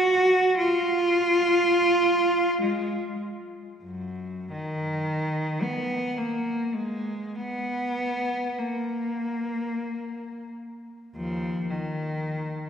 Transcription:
0.00 0.59 F#4 loud
0.57 2.57 F4 loud
2.62 3.18 G#3 medium
3.84 4.51 F#2 medium
4.52 5.62 D#3 medium
5.63 6.18 B3 medium
6.18 6.75 A#3 medium
6.74 7.35 G#3 medium
7.35 8.59 B3 medium
8.59 10.49 A#3 medium
11.16 11.67 D#2 medium
11.16 11.67 F3 medium
11.70 12.69 D#3 medium

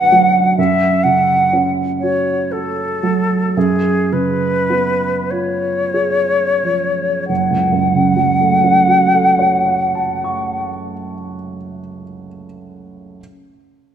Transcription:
0.00 0.54 F#2 soft
0.00 0.60 D3 soft
0.00 0.60 D4 soft
0.00 0.60 F#4 soft
0.00 0.39 B4 soft
0.00 0.57 F#5 medium
0.12 0.58 F#3 soft
0.58 3.52 F#2 soft
0.58 1.05 E5 medium
1.03 1.82 C#3 soft
1.03 1.71 F#5 medium
1.53 2.31 C#4 soft
2.00 2.82 F#4 soft
2.00 2.53 C#5 medium
2.52 3.59 A4 medium
2.52 3.35 A4 soft
3.03 3.56 F#3 soft
3.57 7.26 F#2 soft
3.57 4.14 G#4 medium
4.12 5.05 C#3 soft
4.12 5.32 B4 medium
4.70 5.67 B3 soft
5.31 6.35 F4 soft
5.31 7.28 C#5 soft
5.94 7.04 G#4 soft
6.64 7.30 F3 soft
7.28 10.69 F#1 soft
7.28 10.68 F#5 soft
7.51 10.91 C#2 soft
7.72 11.12 F#2 soft
7.94 11.34 C#3 soft
8.16 11.56 F#3 soft
8.40 11.80 A3 soft
8.64 12.04 C#4 soft
8.87 12.27 F#4 soft
9.14 12.45 A4 soft
9.39 12.44 C#5 soft
9.66 12.44 F#5 soft
9.95 12.45 A5 soft
10.24 12.45 C#6 soft

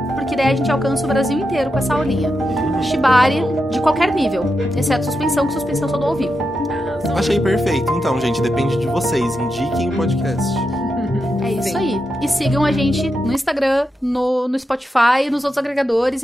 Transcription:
0.00 0.39 F2 medium
0.00 0.44 C3 medium
0.00 0.65 A3 medium
0.00 0.44 A4 medium
0.00 0.27 F5 medium
0.00 0.09 G5 medium
0.00 0.10 A5 medium
0.09 0.36 G5 medium
0.27 0.53 F5 soft
0.44 0.79 C3 medium
0.44 0.70 A4 medium
0.61 1.00 A3 medium
0.61 0.87 F5 medium
0.76 1.03 A4 medium
0.94 1.20 F5 medium
1.09 1.45 A3 medium
1.09 1.35 G5 medium
1.24 1.42 A5 soft
1.42 1.68 G5 medium
1.57 1.74 F5 medium
1.73 3.04 C2 medium
1.73 2.01 D#5 medium
1.91 2.18 A#4 medium
1.95 2.32 A#3 medium
2.07 2.34 G2 medium
2.18 2.54 D#4 medium
2.23 2.51 D#5 medium
2.40 2.77 A#3 medium
2.40 2.68 G5 medium
2.56 2.74 A5 medium
2.62 2.99 D#4 medium
2.73 3.01 G5 medium
2.90 3.18 D#5 medium
3.06 3.43 G2 medium
3.06 3.34 A#4 medium
3.23 3.51 D#5 medium
3.28 3.65 A#3 medium
3.41 3.68 A#4 medium
3.50 3.87 D#4 medium
3.57 3.85 D#5 medium
3.73 4.10 A#3 medium
3.73 4.01 G5 medium
3.91 4.08 A5 soft
3.97 4.32 D#4 medium
4.09 4.36 G5 medium
4.24 4.41 D#5 medium
4.42 5.69 G2 medium
4.42 4.68 D5 medium
4.58 4.84 A#4 medium
4.65 4.99 A#3 medium
4.75 5.01 D3 medium
4.87 5.21 D4 medium
4.92 5.18 D5 medium
5.07 5.42 A#3 medium
5.07 5.33 A5 medium
5.23 5.39 A#5 medium
5.30 5.64 D4 medium
5.39 5.65 A5 medium
5.56 5.82 D5 medium
5.71 6.07 D3 medium
5.71 5.98 A#4 medium
5.88 6.14 D5 medium
5.94 6.29 A#3 medium
6.05 6.31 A#4 medium
6.18 6.52 D4 medium
6.22 6.48 D5 medium
6.40 6.74 A#3 medium
6.40 6.65 A5 medium
6.55 6.71 A#5 medium
6.60 6.95 D4 medium
6.70 6.97 A5 medium
6.87 7.04 D5 medium
7.04 8.34 D#2 medium
7.04 7.31 F5 medium
7.19 7.46 A#4 medium
7.26 7.62 A#3 medium
7.37 7.64 A#2 medium
7.54 7.81 F5 medium
7.70 8.07 A#3 medium
7.70 7.98 A#5 medium
7.88 8.05 C6 medium
8.04 8.31 A#5 medium
8.21 8.48 F5 medium
8.38 8.73 A#2 medium
8.38 8.65 A#4 medium
8.53 8.81 F5 medium
8.59 8.95 A#3 medium
8.71 8.98 A#4 medium
8.87 9.14 F5 medium
9.04 9.40 A#3 medium
9.04 9.31 A#5 medium
9.21 9.38 C6 soft
9.39 9.65 A#5 medium
9.57 9.71 F5 medium
9.72 11.01 F2 medium
9.72 9.98 F5 medium
9.90 10.16 G4 medium
9.95 10.30 G3 medium
10.06 10.32 C3 medium
10.21 10.48 F5 medium
10.38 10.73 G3 soft
10.38 10.65 A5 medium
10.56 10.72 A#5 medium
10.73 10.99 A5 medium
10.90 11.16 F5 medium
11.08 11.42 C3 soft
11.08 11.33 G4 medium
11.24 11.50 F5 medium
11.30 11.65 G3 soft
11.40 11.67 G4 soft
11.58 11.85 F5 soft
11.75 12.11 G3 soft
11.75 12.02 A5 medium
11.93 12.09 A#5 soft
12.10 12.38 A5 soft
12.28 12.45 F5 soft
12.45 13.35 C2 soft
12.45 12.73 D#5 soft
12.64 12.92 G4 soft
12.70 13.07 G3 soft
12.80 13.09 G2 soft
12.93 13.30 D#4 soft
12.98 13.26 D#5 soft
13.15 13.35 G3 soft
13.15 13.35 A#5 soft

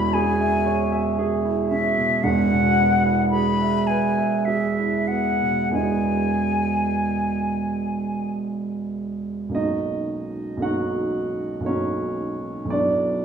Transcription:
0.00 2.20 E1 medium
0.00 2.20 E2 medium
0.00 1.98 B2 medium
0.00 1.71 C#4 medium
0.00 0.30 E4 medium
0.00 0.15 B5 loud
0.13 0.55 G#4 medium
0.13 1.17 G#5 loud
0.41 0.81 E5 medium
0.66 1.07 C#5 medium
0.92 1.34 E5 medium
1.19 1.60 G#4 medium
1.45 1.87 E4 medium
1.69 2.14 C#4 medium
1.69 2.25 E5 medium
1.98 2.24 B2 medium
2.24 5.70 E1 medium
2.24 5.68 E2 medium
2.24 3.30 F#5 loud
2.52 2.95 B2 medium
2.79 3.23 B3 medium
3.05 3.50 E4 medium
3.30 3.78 G#4 medium
3.30 3.88 B5 loud
3.61 4.07 E5 medium
3.87 4.37 B4 medium
3.87 4.46 G#5 medium
4.18 4.66 E5 medium
4.45 4.97 G#4 medium
4.45 5.09 E5 medium
4.79 5.29 E4 soft
5.08 5.61 B3 soft
5.08 5.73 F#5 medium
5.42 5.75 B2 soft
5.70 9.48 E2 medium
5.70 9.49 B3 soft
5.70 9.49 E4 soft
5.70 9.50 G#4 soft
5.70 8.30 G#5 medium
5.74 9.50 E1 medium
5.74 9.50 D#5 soft
9.49 10.55 B1 soft
9.49 10.57 A#3 soft
9.49 10.58 C#4 soft
9.54 10.59 D#4 medium
9.54 10.59 F#4 soft
9.54 10.62 D#5 medium
10.57 11.59 B1 soft
10.57 11.60 A#3 soft
10.57 11.61 C#4 soft
10.61 11.62 D#4 soft
10.61 11.63 F#4 medium
10.61 11.66 F#5 medium
11.61 12.63 B1 soft
11.61 12.65 A#3 soft
11.61 12.67 D#4 soft
11.66 12.67 C#4 medium
11.66 12.67 F#4 soft
11.66 12.71 C#5 medium
12.65 13.25 B1 soft
12.65 13.25 F#3 soft
12.65 13.25 B3 soft
12.70 13.25 D4 medium
12.70 13.25 E4 soft
12.70 13.25 D5 medium

